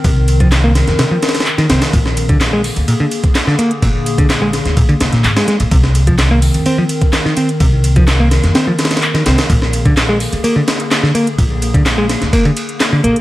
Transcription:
<<
  \new Staff \with { instrumentName = "Ambient pad" } { \time 4/4 \key bes \mixolydian \tempo 4 = 127 << { <ees bes'>1 | <d aes'>1~ | <d aes'>1 | <ees bes'>1~ |
<ees bes'>1 | <d aes'>1~ | <d aes'>1 | } \\ { c'1 | bes1~ | bes1 | c'1 |
bes1~ | bes1~ | bes1 | } >> }
  \new Staff \with { instrumentName = "Picked electric bass" } { \clef bass \time 4/4 \key bes \mixolydian c16 r8 f16 r16 bes16 r8 c16 f16 r8. ees16 c'16 r16 | bes,16 r8 d16 r16 aes16 r8 bes,16 d16 r8. d16 bes16 r16 | bes,16 r8 d16 r16 aes16 r8 bes,16 d16 r16 bes,16 r16 aes16 aes16 r16 | c16 r8 f16 r16 bes16 r8 c'16 f16 r8. ees16 c'16 r16 |
c16 r8 f16 r16 bes16 r8 c'16 f16 r8. ees16 c'16 r16 | bes,16 r8 d16 r16 aes16 r8 bes16 d16 r8. d16 bes16 r16 | bes,16 r8 d16 r16 aes16 r8 bes16 d16 r8. d16 bes16 r16 | }
  \new Staff \with { instrumentName = "Upright bass" } { \clef bass \time 4/4 \key bes \mixolydian c,4. r16 f,16 r4. c,16 r16 | bes,,4. r16 d,16 r2 | bes,,4. r16 d,16 r8 f,,16 r16 aes,,16 r8 bes,,16 | c,4. r16 f,16 r2 |
c,4. r16 f,16 r4. c,16 r16 | bes,,4. r16 d,16 r2 | bes,,4. r16 d,16 r4. bes,,16 r16 | }
  \new DrumStaff \with { instrumentName = "Drums" } \drummode { \time 4/4 <hh bd cymr>8 <hh cymr>16 <hh bd>16 <hc hh cymr sn>8 <hh cymr sn>16 <hh sn>16 <hh cymr sn>8 <hh cymr sn>32 <cymr sn>32 <hh cymr sn>32 <cymr sn>32 <hc hh>16 <cymr sn>16 <hh cymr sn>16 <hh cymr sn>16 | <hh bd cymr>16 sn16 <hh cymr>16 <hh bd>16 <hc hh cymr sn>8 <hh hho>16 <hh cymr>16 <hh cymr>8 <hh cymr>16 <hh bd>16 <hc hh cymr sn>16 sn16 <hh cymr>16 hh16 | <hh bd cymr>8 <hh cymr>16 <hh bd>16 <hc hh cymr sn>8 <hh cymr sn>16 <hh sn>16 <hh bd cymr>16 cymr16 <hh cymr sn>16 <hh sn>16 <hc hh cymr>16 <cymr sn>16 <hh sn>16 <hh cymr>16 | <hh bd cymr>16 sn16 <hh cymr>16 <hh bd>16 <hc hh cymr sn>8 <hh hho>16 <hh cymr>16 <hh cymr>8 <hh cymr>16 <hh bd>16 <hc hh cymr sn>16 sn16 <hh cymr>16 hh16 |
<hh bd cymr>8 <hh cymr>16 <hh bd>16 <hc hh cymr sn>8 <hh cymr sn>16 <hh sn>16 <hh cymr sn>8 <hh cymr sn>32 <cymr sn>32 <hh cymr sn>32 <cymr sn>32 <hc hh>16 <cymr sn>16 <hh cymr sn>16 <hh cymr sn>16 | <hh bd cymr>16 sn16 <hh cymr>16 <hh bd>16 <hc hh cymr sn>8 <hh hho>16 <hh cymr>16 <hh cymr>8 <hh cymr sn>16 hh16 <hc hh cymr sn>16 sn16 <hh cymr>16 hh16 | <hh bd cymr>8 <hh cymr>16 <hh bd>16 <hc hh cymr sn>8 <hh cymr sn>16 <hh sn>16 <hh bd cymr>16 cymr16 <hh cymr>16 hh16 <hc hh cymr sn>8 hh16 hh16 | }
>>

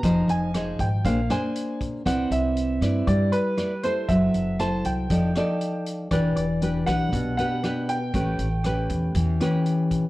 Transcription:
<<
  \new Staff \with { instrumentName = "Grand piano" } { \time 4/4 \key c \lydian \tempo 4 = 118 bes''8 aes''4 g''8 f''8 aes''4 r8 | fis''8 e''4. d''8 b'4 c''8 | e''4 a''8 g''2 r8 | d''8 d''4 fis''4 fis''4 g''8~ |
g''2.~ g''8 r8 | }
  \new Staff \with { instrumentName = "Nylon-string guitar" } { \time 4/4 \key c \lydian << { <ees' aes' c''>4 <ees' aes' c''>8 r8 <d' aes' c''>8 <d' aes' c''>4. | <e' b' d''>4. <e' b' d''>4. <e' b' d''>8 <e' a' c''>8~ | <e' a' c''>4 <e' a' c''>4 <ees' a' d''>8 <ees' a' d''>4. | <d' g' b'>8 r8 <d' g' b'>8 <d' g' b'>4 <d' g' b'>8 <d' g' b'>8 r8 |
<cis' g' b'>8 r8 <cis' g' b'>4. <cis' g' b'>4. | } \\ { f2 bes2 | c'2 g2 | fis2 f2 | e2 b,2 |
a2 e2 | } >> }
  \new Staff \with { instrumentName = "Upright bass" } { \clef bass \time 4/4 \key c \lydian f,,8 f,,4 aes,,8 bes,,8 r4. | c,8 c,4 g,8 g,8 r4. | fis,,8 fis,,4 c,8 f,,8 r4. | e,,8 e,,4 b,,8 b,,8 r4. |
a,,8 a,,4 e,8 e,8 r4. | }
  \new DrumStaff \with { instrumentName = "Drums" } \drummode { \time 4/4 <hh bd>8 hh8 <hh ss>8 <hh bd>8 <hh bd>8 <hh ss>8 hh8 <hh bd>8 | <hh bd ss>8 hh8 hh8 <hh ss>8 <hh bd>8 hh8 <hh ss>8 hh8 | <hh bd>8 hh8 <hh ss>8 hh8 <hh bd>8 <hh ss>8 hh8 hh8 | <hh bd ss>8 hh8 hh8 <hh ss>8 <hh bd>8 hh8 <hh ss>8 hh8 |
<hh bd>8 hh8 <hh ss>8 <hh bd>8 <hh bd>8 <hh ss>8 hh8 <hh bd>8 | }
>>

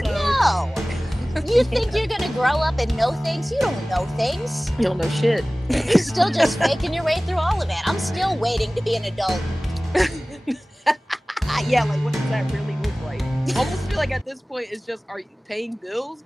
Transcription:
<<
  \new Staff \with { instrumentName = "Picked electric bass" } { \clef bass \time 4/4 \key a \mixolydian \tempo 4 = 84 e,,8 e,8 e,,8 e,,8 b,,4 d,8 cis,8 | d,4 a,,8 d,8 d,8 d,8 d8 b,,8 | a,,8 a,8 a,,8 a,,8 e,4 fis,8 a,,8 | a,,4 e,,8 e,8 r2 |
\key d \mixolydian d,8 d8 c8 d,8 a,,8 c8 fis,,4 | }
  \new DrumStaff \with { instrumentName = "Drums" } \drummode { \time 4/4 <cymc bd>8 cymr8 <cymr sn>8 <bd cymr>8 cymr8 <bd cymr>8 <cymr sn>8 cymr8 | <bd cymr>8 cymr8 <cymr sn>8 <bd cymr>8 cymr8 <bd cymr>8 <cymr sn>8 cymr8 | <bd cymr>8 cymr8 <cymr sn>8 <bd cymr>16 sn16 cymr8 <bd cymr>8 <cymr sn>8 cymr8 | <bd cymr>8 cymr8 <cymr sn>8 <bd cymr>16 sn16 <cymc bd>4 r4 |
<cymc bd>8 cymr8 <cymr sn>8 cymr8 <bd cymr>8 <bd cymr>8 <cymr sn>8 <bd cymr>8 | }
>>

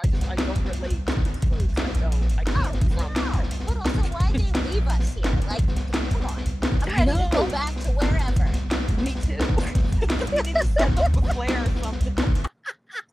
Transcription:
<<
  \new Staff \with { instrumentName = "Sub bass" } { \clef bass \time 4/4 \key g \minor \tempo 4 = 173 c,2~ c,8 c,8 r4 | c,4. bes,,4 g,,4. | c,2~ c,8 c,8 r4 | c,4. bes,,4 r16 g,,8. r8 |
c,2~ c,8 c,8 r4 | c,4. c,4 g,,4. | c,2~ c,8 c,8 r4 | c,4. c,4 g,,4 d,8 |
c,2~ c,8 c,8 r4 | }
  \new DrumStaff \with { instrumentName = "Drums" } \drummode { \time 4/4 <hh bd>16 sn16 <hh sn>8 <hh sn>16 sn16 <hh bd>16 sn16 hh16 sn16 hh8 <hh sn>16 <bd sn>16 hh16 hh16 | <hh bd>16 sn16 <hh bd>16 hh16 <hh hho sn>16 sn16 hh8 hh16 sn16 hh8 <hh sn>16 <hh bd>16 hh16 <hh sn>16 | <hh bd>16 sn16 <hh sn>8 <hh sn>16 sn16 <hh bd>16 sn16 hh16 sn16 hh8 <hh sn>16 <bd sn>16 hh16 hh16 | <hh bd>16 sn16 <hh bd>16 hh16 <hh hho sn>16 sn16 hh8 hh16 sn16 hh8 <hh sn>16 <hh bd>16 hh16 <hh sn>16 |
<hh bd>16 sn16 <hh sn>8 <hh sn>16 sn16 <hh bd>16 sn16 hh16 sn16 hh8 <hh sn>16 <bd sn>16 hh16 hh16 | <hh bd>16 sn16 <hh bd>16 hh16 <hh hho sn>16 sn16 hh8 hh16 sn16 hh8 <hh sn>16 <hh bd>16 hh16 <hh sn>16 | <hh bd>16 sn16 <hh sn>8 <hh sn>16 sn16 <hh bd>16 sn16 hh16 sn16 hh8 <hh sn>16 <bd sn>16 <hh sn>16 hh16 | <hh bd sn>16 sn16 <hh bd>16 hh16 <hh hho sn>16 <hh sn>16 hh16 hh16 hh16 sn16 hh8 <hh sn>16 <bd sn>16 <hh sn>16 hh16 |
<hh bd>16 sn16 <hh sn>8 <hh sn>16 sn16 <hh bd>16 sn16 hh16 sn16 hh8 <hh sn>16 <bd sn>16 hh16 hh16 | }
>>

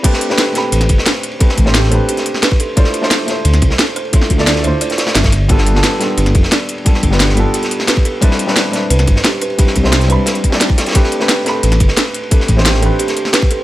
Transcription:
<<
  \new Staff \with { instrumentName = "Kalimba" } { \time 4/4 \key a \minor \tempo 4 = 176 g'8 r8 b'8 a'8 b'8 r8 c''8 r8 | a'8 r8 g'8 a'8 g'8 r8 b'8 a'8 | d''8 r8 e''8 r8 c''8 r8 a'8 c''8 | a'8 r8 d''8 c''8 d''8 r8 e''8 r8 |
g'8 r8 b'8 a'8 b'8 r8 d''8 r8 | a'8 r8 g'8 a'8 g'8 r8 b'8 a'8 | c''8 r8 d''8 r8 b'8 r8 g'8 b'8 | g'8 r8 c''8 b'8 c''8 r8 d''8 r8 |
g'8 r8 b'8 a'8 b'8 r8 c''8 r8 | a'8 r8 g'8 a'8 g'8 r8 b'8 a'8 | }
  \new Staff \with { instrumentName = "Grand piano" } { \time 4/4 \key a \minor <a c' d' g' b'>8. <a c' d' g' b'>16 r8 <a c' d' g' b''>2~ <a c' d' g' b''>8 | <a c' d' g' b'>8. <a c' d' g' c''>8. <a c' d' g' b'>2~ <a c' d' g' b'>8 | <a d' e' f' c''>8. <a d' e' f' c''>16 r8 <a d' e' f' c''>2~ <a d' e' f' c''>8 | <a d' e' f' c''>8. <a d' e' f' d''>8. <a d' e' f' c''>2 r8 |
<g b d' f' a'>8. <g b d' f' a'>16 r8 <g b d' f' a'>2~ <g b d' f' a'>8 | <g b d' f' a'>8. <g b d' f' b'>8. <g b d' f' a'>2~ <g b d' f' a'>8 | <g c' d' e' b'>8. <g c' d' e' b'>16 r8 <g c' d' e' b'>2~ <g c' d' e' b'>8 | <g c' d' e' b'>8. <g c' d' e' c''>8. <g c' d' e' b''>4~ <g c' d' e' b''>16 <g c' d' e' d''>4~ <g c' d' e' d''>16 |
<a c' d' g' b'>8. <a c' d' g' b'>16 r8 <a c' d' g' b''>2~ <a c' d' g' b''>8 | <a c' d' g' b'>8. <a c' d' g' c''>8. <a c' d' g' b'>2~ <a c' d' g' b'>8 | }
  \new Staff \with { instrumentName = "Detuned saw bass" } { \clef bass \time 4/4 \key a \minor r2 a,,8 g,,8 r4 | r8 a,,4 a,,8 r2 | r2 d,8 c,8 r4 | r8 d,4 d,8 r4 g,,4~ |
g,,4 r4 g,,8 f,,8 r4 | r8 g,,4 g,,8 r2 | r2 c,8 g,,8 r4 | r8 c,4 c,8 r2 |
r2 a,,8 g,,8 r4 | r8 a,,4 a,,8 r2 | }
  \new DrumStaff \with { instrumentName = "Drums" } \drummode { \time 4/4 <cymc hh bd cymr>16 sn16 <hh cymr>16 sn16 <hh cymr sn>8 <hh cymr sn>8 <hh cymr>16 <hh cymr sn>16 <hh bd cymr>16 sn16 <hh cymr sn>8 <hh cymr>16 cymr16 | <hh bd cymr>16 sn16 <hh bd cymr>16 sn16 <hh cymr sn>16 sn16 <hh cymr>8 <hh cymr>16 <hh sn>16 <hh cymr>16 sn16 <hh cymr sn>16 bd16 <hh cymr>8 | <hh bd cymr>16 sn16 <hh cymr>16 sn16 <hh cymr sn>8 <hh cymr sn>8 <hh cymr>16 <hh cymr sn>16 <hh bd cymr>16 sn16 <hh cymr sn>8 <hh cymr>16 cymr16 | <hh bd cymr>16 sn16 <hh bd cymr>16 sn16 <hh cymr sn>16 sn16 <hh cymr>8 <hh cymr>16 <hh sn>16 <hh cymr sn>16 <cymr sn>16 <hh cymr sn>16 <bd cymr sn>16 <hh cymr sn>8 |
<hh bd cymr>16 sn16 <hh cymr>16 sn16 <hh cymr sn>8 <hh cymr sn>8 <hh cymr>16 <hh cymr sn>16 <hh bd cymr>16 sn16 <hh cymr sn>8 <hh cymr>16 cymr16 | <hh bd cymr>16 sn16 <hh bd cymr>16 sn16 <hh cymr sn>16 sn16 <hh cymr>8 <hh cymr>16 <hh sn>16 <hh cymr>16 sn16 <hh cymr sn>16 bd16 <hh cymr>8 | <hh bd cymr>16 sn16 <hh cymr>16 sn16 <hh cymr sn>8 <hh cymr sn>8 <hh cymr>16 <hh cymr sn>16 <hh bd cymr>16 sn16 <hh cymr sn>8 <hh cymr>16 cymr16 | <hh bd cymr>16 sn16 <hh bd cymr>16 sn16 <hh cymr sn>16 <hh sn>16 <hh cymr>8 <hh cymr sn>16 hh16 <hh bd cymr>16 <cymr sn>16 <hh sn>16 <bd cymr>16 <hh cymr sn>16 <hh cymr sn>32 <cymr sn>32 |
<hh bd cymr>16 sn16 <hh cymr>16 sn16 <hh cymr sn>8 <hh cymr sn>8 <hh cymr>16 <hh cymr sn>16 <hh bd cymr>16 sn16 <hh cymr sn>8 <hh cymr>16 cymr16 | <hh bd cymr>16 sn16 <hh bd cymr>16 sn16 <hh cymr sn>16 sn16 <hh cymr>8 <hh cymr>16 <hh sn>16 <hh cymr>16 sn16 <hh cymr sn>16 bd16 <hh cymr>8 | }
>>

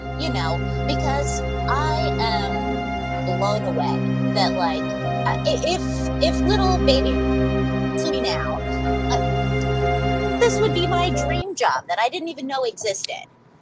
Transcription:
<<
  \new Staff \with { instrumentName = "Felt piano" } { \time 4/4 \key c \minor \tempo 4 = 84 r2. r8 aes''8~ | aes''2~ aes''8 r8 f''4~ | f''2 r2 | r2. r8 d''8 | }
  \new Staff \with { instrumentName = "Violin section" } { \time 4/4 \key c \minor f''1~ | f''4 ees''2. | ees''1 | f''1 | }
  \new Staff \with { instrumentName = "Viola section" } { \time 4/4 \key c \minor <c' aes'>1 | <g c'>1 | <c' g'>1 | <c' aes'>1 | }
  \new Staff \with { instrumentName = "Cello section" } { \clef bass \time 4/4 \key c \minor c1 | c1 | c1 | c1 | }
  \new Staff \with { instrumentName = "Double bass section" } { \clef bass \time 4/4 \key c \minor c,1 | c,1 | c,1 | c,1 | }
>>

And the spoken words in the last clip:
you know. Because I am blown away that like if if little baby now uh, this would be my dream job that I didn't even know existed.